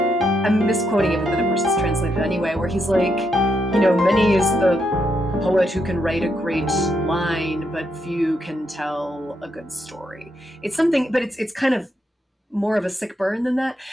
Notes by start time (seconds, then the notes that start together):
Already playing: F4 F5
0.20 G2 G4 G5
0.59 G3 A#3 F4 F5
0.99 D2 D#4 D#5
1.26 F4 F5
1.38 G3 A#3 F4
1.65 G4 G5
1.77 A#1
2.16 G#3 A#3 D4
2.55 F1
2.94 G#3 A#3 D4 F4 F5
3.33 C2 G4 G5
3.71 A#3 C4 E4 A#4 A#5
3.99 C5 C6
4.12 G1 G2 A#4 A#5
4.39 G4 G5
4.51 A#3 C4 E4
4.79 G#4 G#5
4.92 A#1 D3
5.33 G#3 A#3 D4
5.75 F1
6.20 G#3 A#3 D4
6.53 D#2
6.61 D3
6.67 G3 G5
6.78 F4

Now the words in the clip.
I'm misquoting it, but then of course it's translated anyway, where he's like, you know, many is the poet who can write a great line, but few can tell a good story. It's something, but it's it's kind of more of a sick burn than that.